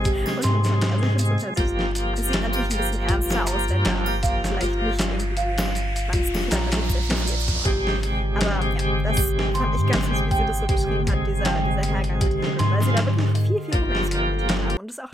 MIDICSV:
0, 0, Header, 1, 7, 480
1, 0, Start_track
1, 0, Tempo, 759494
1, 996, Time_signature, 4, 2, 24, 8
1, 9335, End_track
2, 0, Start_track
2, 0, Title_t, "Music box"
2, 0, Program_c, 0, 10
2, 31, Note_on_c, 0, 67, 75
2, 263, Note_off_c, 0, 67, 0
2, 276, Note_on_c, 0, 84, 96
2, 422, Note_off_c, 0, 84, 0
2, 754, Note_on_c, 0, 75, 73
2, 974, Note_off_c, 0, 75, 0
2, 992, Note_on_c, 0, 65, 80
2, 1452, Note_off_c, 0, 65, 0
2, 1472, Note_on_c, 0, 70, 75
2, 1621, Note_off_c, 0, 70, 0
2, 1952, Note_on_c, 0, 65, 78
2, 2183, Note_off_c, 0, 65, 0
2, 2193, Note_on_c, 0, 82, 91
2, 2341, Note_off_c, 0, 82, 0
2, 2672, Note_on_c, 0, 77, 74
2, 2892, Note_off_c, 0, 77, 0
2, 2914, Note_on_c, 0, 65, 80
2, 3373, Note_off_c, 0, 65, 0
2, 3394, Note_on_c, 0, 77, 75
2, 3624, Note_off_c, 0, 77, 0
2, 3874, Note_on_c, 0, 65, 82
2, 4104, Note_off_c, 0, 65, 0
2, 4114, Note_on_c, 0, 82, 102
2, 4261, Note_off_c, 0, 82, 0
2, 4594, Note_on_c, 0, 74, 76
2, 4813, Note_off_c, 0, 74, 0
2, 4835, Note_on_c, 0, 67, 79
2, 5294, Note_off_c, 0, 67, 0
2, 5317, Note_on_c, 0, 72, 74
2, 5463, Note_off_c, 0, 72, 0
2, 5794, Note_on_c, 0, 67, 82
2, 6024, Note_off_c, 0, 67, 0
2, 6031, Note_on_c, 0, 84, 95
2, 6180, Note_off_c, 0, 84, 0
2, 6516, Note_on_c, 0, 79, 72
2, 6735, Note_off_c, 0, 79, 0
2, 6753, Note_on_c, 0, 67, 85
2, 7213, Note_off_c, 0, 67, 0
2, 7235, Note_on_c, 0, 79, 72
2, 7465, Note_off_c, 0, 79, 0
2, 7715, Note_on_c, 0, 67, 84
2, 7945, Note_off_c, 0, 67, 0
2, 7954, Note_on_c, 0, 84, 99
2, 8102, Note_off_c, 0, 84, 0
2, 8434, Note_on_c, 0, 75, 77
2, 8653, Note_off_c, 0, 75, 0
2, 8674, Note_on_c, 0, 65, 78
2, 9133, Note_off_c, 0, 65, 0
2, 9152, Note_on_c, 0, 70, 74
2, 9301, Note_off_c, 0, 70, 0
2, 9335, End_track
3, 0, Start_track
3, 0, Title_t, "Tonewheel organ"
3, 0, Program_c, 1, 16
3, 0, Note_on_c, 1, 48, 93
3, 0, Note_on_c, 1, 56, 81
3, 960, Note_off_c, 1, 48, 0
3, 971, Note_off_c, 1, 56, 0
3, 988, Note_on_c, 1, 53, 74
3, 999, Note_on_c, 1, 58, 69
3, 1009, Note_on_c, 1, 67, 86
3, 1205, Note_off_c, 1, 53, 0
3, 1211, Note_off_c, 1, 58, 0
3, 1213, Note_on_c, 1, 53, 74
3, 1217, Note_off_c, 1, 67, 0
3, 1236, Note_on_c, 1, 58, 64
3, 1256, Note_on_c, 1, 67, 81
3, 2878, Note_off_c, 1, 53, 0
3, 2890, Note_off_c, 1, 58, 0
3, 2900, Note_off_c, 1, 67, 0
3, 2907, Note_on_c, 1, 53, 67
3, 2916, Note_on_c, 1, 58, 61
3, 2927, Note_on_c, 1, 67, 77
3, 3119, Note_off_c, 1, 53, 0
3, 3124, Note_off_c, 1, 58, 0
3, 3129, Note_off_c, 1, 67, 0
3, 4830, Note_on_c, 1, 48, 74
3, 4839, Note_on_c, 1, 56, 68
3, 4850, Note_on_c, 1, 67, 84
3, 5047, Note_off_c, 1, 48, 0
3, 5051, Note_off_c, 1, 56, 0
3, 5055, Note_on_c, 1, 48, 75
3, 5057, Note_off_c, 1, 67, 0
3, 5075, Note_on_c, 1, 56, 68
3, 5098, Note_on_c, 1, 67, 87
3, 6720, Note_off_c, 1, 48, 0
3, 6730, Note_off_c, 1, 56, 0
3, 6741, Note_off_c, 1, 67, 0
3, 6751, Note_on_c, 1, 48, 74
3, 6761, Note_on_c, 1, 56, 60
3, 6771, Note_on_c, 1, 67, 80
3, 6961, Note_off_c, 1, 48, 0
3, 6966, Note_off_c, 1, 56, 0
3, 6971, Note_off_c, 1, 67, 0
3, 6979, Note_on_c, 1, 48, 89
3, 6999, Note_on_c, 1, 56, 86
3, 8052, Note_off_c, 1, 48, 0
3, 8063, Note_off_c, 1, 56, 0
3, 8081, Note_on_c, 1, 48, 93
3, 8091, Note_on_c, 1, 56, 77
3, 8103, Note_on_c, 1, 65, 94
3, 8206, Note_off_c, 1, 48, 0
3, 8211, Note_off_c, 1, 56, 0
3, 8218, Note_off_c, 1, 65, 0
3, 8669, Note_on_c, 1, 53, 80
3, 8680, Note_on_c, 1, 58, 70
3, 8690, Note_on_c, 1, 67, 89
3, 8886, Note_off_c, 1, 53, 0
3, 8892, Note_off_c, 1, 58, 0
3, 8897, Note_off_c, 1, 67, 0
3, 8900, Note_on_c, 1, 53, 76
3, 8920, Note_on_c, 1, 58, 67
3, 8942, Note_on_c, 1, 67, 83
3, 9335, Note_off_c, 1, 53, 0
3, 9335, Note_off_c, 1, 58, 0
3, 9335, Note_off_c, 1, 67, 0
3, 9335, End_track
4, 0, Start_track
4, 0, Title_t, "Ambient pad"
4, 0, Program_c, 2, 92
4, 4830, Note_on_c, 2, 50, 82
4, 9335, Note_off_c, 2, 50, 0
4, 9335, End_track
5, 0, Start_track
5, 0, Title_t, "Sub bass"
5, 0, Program_c, 3, 38
5, 0, Note_on_c, 3, 32, 93
5, 142, Note_off_c, 3, 32, 0
5, 277, Note_on_c, 3, 44, 92
5, 863, Note_off_c, 3, 44, 0
5, 994, Note_on_c, 3, 31, 90
5, 2324, Note_on_c, 3, 43, 91
5, 2333, Note_off_c, 3, 31, 0
5, 2421, Note_off_c, 3, 43, 0
5, 2435, Note_on_c, 3, 31, 105
5, 2895, Note_off_c, 3, 31, 0
5, 2917, Note_on_c, 3, 31, 91
5, 3878, Note_on_c, 3, 29, 81
5, 3887, Note_off_c, 3, 31, 0
5, 4091, Note_off_c, 3, 29, 0
5, 4114, Note_on_c, 3, 34, 83
5, 4814, Note_off_c, 3, 34, 0
5, 4840, Note_on_c, 3, 32, 98
5, 6172, Note_on_c, 3, 44, 89
5, 6182, Note_off_c, 3, 32, 0
5, 6266, Note_off_c, 3, 44, 0
5, 6284, Note_on_c, 3, 32, 100
5, 6739, Note_off_c, 3, 32, 0
5, 6757, Note_on_c, 3, 32, 97
5, 7823, Note_off_c, 3, 32, 0
5, 7959, Note_on_c, 3, 44, 91
5, 8543, Note_off_c, 3, 44, 0
5, 8678, Note_on_c, 3, 31, 93
5, 9335, Note_off_c, 3, 31, 0
5, 9335, End_track
6, 0, Start_track
6, 0, Title_t, "Riser"
6, 0, Program_c, 4, 103
6, 992, Note_on_c, 4, 60, 69
6, 4834, Note_off_c, 4, 60, 0
6, 9335, End_track
7, 0, Start_track
7, 0, Title_t, "Drums"
7, 28, Note_on_c, 9, 82, 35
7, 33, Note_on_c, 9, 36, 112
7, 33, Note_on_c, 9, 42, 94
7, 91, Note_off_c, 9, 82, 0
7, 96, Note_off_c, 9, 36, 0
7, 96, Note_off_c, 9, 42, 0
7, 163, Note_on_c, 9, 81, 58
7, 170, Note_on_c, 9, 38, 41
7, 227, Note_off_c, 9, 81, 0
7, 233, Note_off_c, 9, 38, 0
7, 266, Note_on_c, 9, 82, 90
7, 274, Note_on_c, 9, 42, 64
7, 278, Note_on_c, 9, 38, 51
7, 329, Note_off_c, 9, 82, 0
7, 337, Note_off_c, 9, 42, 0
7, 341, Note_off_c, 9, 38, 0
7, 404, Note_on_c, 9, 82, 46
7, 409, Note_on_c, 9, 38, 34
7, 467, Note_off_c, 9, 82, 0
7, 472, Note_off_c, 9, 38, 0
7, 515, Note_on_c, 9, 42, 79
7, 515, Note_on_c, 9, 82, 34
7, 519, Note_on_c, 9, 38, 119
7, 578, Note_off_c, 9, 42, 0
7, 578, Note_off_c, 9, 82, 0
7, 582, Note_off_c, 9, 38, 0
7, 650, Note_on_c, 9, 38, 48
7, 713, Note_off_c, 9, 38, 0
7, 750, Note_on_c, 9, 82, 84
7, 753, Note_on_c, 9, 42, 62
7, 813, Note_off_c, 9, 82, 0
7, 816, Note_off_c, 9, 42, 0
7, 881, Note_on_c, 9, 82, 49
7, 945, Note_off_c, 9, 82, 0
7, 994, Note_on_c, 9, 36, 107
7, 994, Note_on_c, 9, 42, 85
7, 994, Note_on_c, 9, 82, 35
7, 1057, Note_off_c, 9, 42, 0
7, 1057, Note_off_c, 9, 82, 0
7, 1058, Note_off_c, 9, 36, 0
7, 1131, Note_on_c, 9, 38, 36
7, 1194, Note_off_c, 9, 38, 0
7, 1233, Note_on_c, 9, 42, 67
7, 1237, Note_on_c, 9, 82, 71
7, 1297, Note_off_c, 9, 42, 0
7, 1300, Note_off_c, 9, 82, 0
7, 1366, Note_on_c, 9, 82, 47
7, 1430, Note_off_c, 9, 82, 0
7, 1469, Note_on_c, 9, 82, 34
7, 1474, Note_on_c, 9, 42, 86
7, 1478, Note_on_c, 9, 38, 108
7, 1533, Note_off_c, 9, 82, 0
7, 1537, Note_off_c, 9, 42, 0
7, 1541, Note_off_c, 9, 38, 0
7, 1601, Note_on_c, 9, 81, 63
7, 1605, Note_on_c, 9, 42, 37
7, 1665, Note_off_c, 9, 81, 0
7, 1668, Note_off_c, 9, 42, 0
7, 1710, Note_on_c, 9, 82, 79
7, 1712, Note_on_c, 9, 42, 67
7, 1773, Note_off_c, 9, 82, 0
7, 1775, Note_off_c, 9, 42, 0
7, 1847, Note_on_c, 9, 82, 46
7, 1910, Note_off_c, 9, 82, 0
7, 1950, Note_on_c, 9, 42, 92
7, 1954, Note_on_c, 9, 36, 115
7, 1957, Note_on_c, 9, 82, 36
7, 2013, Note_off_c, 9, 42, 0
7, 2017, Note_off_c, 9, 36, 0
7, 2020, Note_off_c, 9, 82, 0
7, 2087, Note_on_c, 9, 81, 53
7, 2089, Note_on_c, 9, 38, 53
7, 2150, Note_off_c, 9, 81, 0
7, 2152, Note_off_c, 9, 38, 0
7, 2192, Note_on_c, 9, 42, 62
7, 2192, Note_on_c, 9, 82, 98
7, 2255, Note_off_c, 9, 42, 0
7, 2255, Note_off_c, 9, 82, 0
7, 2325, Note_on_c, 9, 82, 47
7, 2388, Note_off_c, 9, 82, 0
7, 2432, Note_on_c, 9, 42, 81
7, 2435, Note_on_c, 9, 82, 36
7, 2437, Note_on_c, 9, 38, 111
7, 2495, Note_off_c, 9, 42, 0
7, 2498, Note_off_c, 9, 82, 0
7, 2500, Note_off_c, 9, 38, 0
7, 2567, Note_on_c, 9, 81, 69
7, 2630, Note_off_c, 9, 81, 0
7, 2672, Note_on_c, 9, 42, 76
7, 2675, Note_on_c, 9, 36, 97
7, 2680, Note_on_c, 9, 82, 77
7, 2735, Note_off_c, 9, 42, 0
7, 2738, Note_off_c, 9, 36, 0
7, 2743, Note_off_c, 9, 82, 0
7, 2807, Note_on_c, 9, 38, 46
7, 2809, Note_on_c, 9, 82, 48
7, 2870, Note_off_c, 9, 38, 0
7, 2872, Note_off_c, 9, 82, 0
7, 2912, Note_on_c, 9, 42, 58
7, 2923, Note_on_c, 9, 82, 39
7, 2975, Note_off_c, 9, 42, 0
7, 2986, Note_off_c, 9, 82, 0
7, 3151, Note_on_c, 9, 42, 78
7, 3156, Note_on_c, 9, 38, 104
7, 3162, Note_on_c, 9, 82, 74
7, 3214, Note_off_c, 9, 42, 0
7, 3219, Note_off_c, 9, 38, 0
7, 3225, Note_off_c, 9, 82, 0
7, 3284, Note_on_c, 9, 42, 35
7, 3285, Note_on_c, 9, 82, 52
7, 3347, Note_off_c, 9, 42, 0
7, 3348, Note_off_c, 9, 82, 0
7, 3392, Note_on_c, 9, 42, 58
7, 3400, Note_on_c, 9, 82, 33
7, 3455, Note_off_c, 9, 42, 0
7, 3463, Note_off_c, 9, 82, 0
7, 3524, Note_on_c, 9, 42, 70
7, 3529, Note_on_c, 9, 38, 96
7, 3532, Note_on_c, 9, 81, 74
7, 3588, Note_off_c, 9, 42, 0
7, 3592, Note_off_c, 9, 38, 0
7, 3595, Note_off_c, 9, 81, 0
7, 3635, Note_on_c, 9, 42, 37
7, 3639, Note_on_c, 9, 82, 86
7, 3698, Note_off_c, 9, 42, 0
7, 3702, Note_off_c, 9, 82, 0
7, 3766, Note_on_c, 9, 42, 57
7, 3768, Note_on_c, 9, 82, 53
7, 3830, Note_off_c, 9, 42, 0
7, 3831, Note_off_c, 9, 82, 0
7, 3874, Note_on_c, 9, 42, 84
7, 3876, Note_on_c, 9, 36, 105
7, 3883, Note_on_c, 9, 82, 35
7, 3937, Note_off_c, 9, 42, 0
7, 3939, Note_off_c, 9, 36, 0
7, 3946, Note_off_c, 9, 82, 0
7, 4009, Note_on_c, 9, 81, 62
7, 4012, Note_on_c, 9, 38, 35
7, 4073, Note_off_c, 9, 81, 0
7, 4075, Note_off_c, 9, 38, 0
7, 4115, Note_on_c, 9, 42, 78
7, 4117, Note_on_c, 9, 82, 84
7, 4119, Note_on_c, 9, 38, 96
7, 4178, Note_off_c, 9, 42, 0
7, 4181, Note_off_c, 9, 82, 0
7, 4182, Note_off_c, 9, 38, 0
7, 4244, Note_on_c, 9, 82, 47
7, 4246, Note_on_c, 9, 42, 73
7, 4250, Note_on_c, 9, 38, 100
7, 4307, Note_off_c, 9, 82, 0
7, 4309, Note_off_c, 9, 42, 0
7, 4313, Note_off_c, 9, 38, 0
7, 4356, Note_on_c, 9, 36, 84
7, 4357, Note_on_c, 9, 42, 62
7, 4357, Note_on_c, 9, 82, 36
7, 4419, Note_off_c, 9, 36, 0
7, 4421, Note_off_c, 9, 42, 0
7, 4421, Note_off_c, 9, 82, 0
7, 4488, Note_on_c, 9, 42, 78
7, 4492, Note_on_c, 9, 38, 100
7, 4551, Note_off_c, 9, 42, 0
7, 4555, Note_off_c, 9, 38, 0
7, 4597, Note_on_c, 9, 82, 84
7, 4660, Note_off_c, 9, 82, 0
7, 4726, Note_on_c, 9, 82, 46
7, 4728, Note_on_c, 9, 36, 82
7, 4728, Note_on_c, 9, 42, 57
7, 4789, Note_off_c, 9, 82, 0
7, 4791, Note_off_c, 9, 36, 0
7, 4791, Note_off_c, 9, 42, 0
7, 4836, Note_on_c, 9, 36, 110
7, 4837, Note_on_c, 9, 42, 87
7, 4900, Note_off_c, 9, 36, 0
7, 4900, Note_off_c, 9, 42, 0
7, 4974, Note_on_c, 9, 38, 36
7, 5037, Note_off_c, 9, 38, 0
7, 5076, Note_on_c, 9, 42, 66
7, 5139, Note_off_c, 9, 42, 0
7, 5313, Note_on_c, 9, 42, 89
7, 5317, Note_on_c, 9, 38, 110
7, 5376, Note_off_c, 9, 42, 0
7, 5380, Note_off_c, 9, 38, 0
7, 5445, Note_on_c, 9, 42, 37
7, 5508, Note_off_c, 9, 42, 0
7, 5556, Note_on_c, 9, 42, 70
7, 5619, Note_off_c, 9, 42, 0
7, 5795, Note_on_c, 9, 42, 89
7, 5796, Note_on_c, 9, 36, 123
7, 5859, Note_off_c, 9, 36, 0
7, 5859, Note_off_c, 9, 42, 0
7, 5934, Note_on_c, 9, 38, 56
7, 5997, Note_off_c, 9, 38, 0
7, 6036, Note_on_c, 9, 42, 62
7, 6099, Note_off_c, 9, 42, 0
7, 6275, Note_on_c, 9, 42, 89
7, 6279, Note_on_c, 9, 38, 123
7, 6338, Note_off_c, 9, 42, 0
7, 6342, Note_off_c, 9, 38, 0
7, 6516, Note_on_c, 9, 36, 93
7, 6517, Note_on_c, 9, 42, 69
7, 6579, Note_off_c, 9, 36, 0
7, 6580, Note_off_c, 9, 42, 0
7, 6756, Note_on_c, 9, 36, 112
7, 6756, Note_on_c, 9, 42, 84
7, 6819, Note_off_c, 9, 36, 0
7, 6819, Note_off_c, 9, 42, 0
7, 6996, Note_on_c, 9, 36, 98
7, 6996, Note_on_c, 9, 42, 67
7, 7059, Note_off_c, 9, 42, 0
7, 7060, Note_off_c, 9, 36, 0
7, 7237, Note_on_c, 9, 42, 87
7, 7241, Note_on_c, 9, 38, 112
7, 7300, Note_off_c, 9, 42, 0
7, 7304, Note_off_c, 9, 38, 0
7, 7477, Note_on_c, 9, 42, 66
7, 7540, Note_off_c, 9, 42, 0
7, 7608, Note_on_c, 9, 42, 44
7, 7672, Note_off_c, 9, 42, 0
7, 7717, Note_on_c, 9, 36, 125
7, 7717, Note_on_c, 9, 42, 98
7, 7780, Note_off_c, 9, 36, 0
7, 7780, Note_off_c, 9, 42, 0
7, 7852, Note_on_c, 9, 38, 42
7, 7916, Note_off_c, 9, 38, 0
7, 7958, Note_on_c, 9, 42, 68
7, 7963, Note_on_c, 9, 38, 52
7, 8021, Note_off_c, 9, 42, 0
7, 8026, Note_off_c, 9, 38, 0
7, 8092, Note_on_c, 9, 38, 39
7, 8155, Note_off_c, 9, 38, 0
7, 8196, Note_on_c, 9, 42, 92
7, 8200, Note_on_c, 9, 38, 121
7, 8259, Note_off_c, 9, 42, 0
7, 8263, Note_off_c, 9, 38, 0
7, 8333, Note_on_c, 9, 38, 47
7, 8396, Note_off_c, 9, 38, 0
7, 8438, Note_on_c, 9, 42, 63
7, 8501, Note_off_c, 9, 42, 0
7, 8675, Note_on_c, 9, 42, 88
7, 8677, Note_on_c, 9, 36, 112
7, 8738, Note_off_c, 9, 42, 0
7, 8740, Note_off_c, 9, 36, 0
7, 8816, Note_on_c, 9, 38, 37
7, 8879, Note_off_c, 9, 38, 0
7, 8919, Note_on_c, 9, 42, 68
7, 8982, Note_off_c, 9, 42, 0
7, 9157, Note_on_c, 9, 42, 86
7, 9161, Note_on_c, 9, 38, 109
7, 9220, Note_off_c, 9, 42, 0
7, 9224, Note_off_c, 9, 38, 0
7, 9290, Note_on_c, 9, 42, 40
7, 9335, Note_off_c, 9, 42, 0
7, 9335, End_track
0, 0, End_of_file